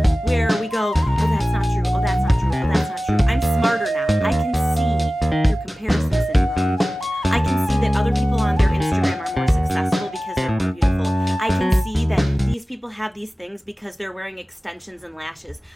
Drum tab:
HH |xxxxxxxxxxxxxx|xxxxxxxxxxxxxx|xxxxxxxxxxxxxx|xxxxxxxxxxxxxx|
SD |--o-oo---o--o-|--o--------ooo|--o-------o-o-|--o------o--o-|
BD |o---------o---|o---------o---|o---------o---|o-----o---o---|